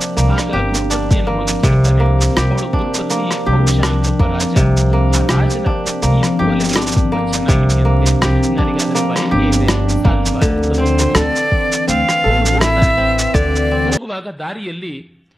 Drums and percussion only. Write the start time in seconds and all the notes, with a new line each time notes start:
0.01 shaker
0.18 shaker
0.38 cross-stick, shaker
0.75 shaker
0.91 shaker
1.11 kick, shaker
1.48 shaker
1.63 kick, shaker
1.84 shaker
2.21 shaker
2.37 cross-stick, shaker
2.58 shaker
2.73 kick
2.94 shaker
3.10 shaker
3.31 cross-stick, shaker
3.67 shaker
3.83 cross-stick, shaker
4.04 shaker
4.20 kick
4.40 shaker
4.56 kick, shaker
4.77 shaker
5.13 shaker
5.29 cross-stick, shaker
5.50 shaker
5.66 kick
5.87 shaker
6.03 shaker
6.23 cross-stick, shaker
6.60 shaker
6.64 shaker
6.68 shaker
6.72 cross-stick, shaker
6.76 shaker
6.81 shaker
6.87 shaker
6.92 shaker
6.96 kick
7.33 shaker
7.49 kick, shaker
7.70 shaker
8.06 shaker
8.22 cross-stick, shaker
8.43 shaker
8.59 kick
8.79 shaker
8.96 shaker
9.16 cross-stick, shaker
9.18 cross-stick
9.20 cross-stick
9.22 cross-stick
9.24 cross-stick
9.26 cross-stick
9.28 cross-stick
9.30 cross-stick
9.53 shaker
9.68 cross-stick, shaker
9.89 shaker
10.05 kick
10.26 shaker
10.42 kick, shaker
10.63 shaker
10.74 shaker
10.86 shaker
10.99 shaker
11.15 cross-stick, shaker
11.36 shaker
11.52 kick
11.72 shaker
11.89 shaker
12.09 cross-stick, shaker
12.46 shaker
12.61 cross-stick, shaker
12.82 kick, shaker
13.19 shaker
13.35 kick, shaker
13.56 shaker
13.92 shaker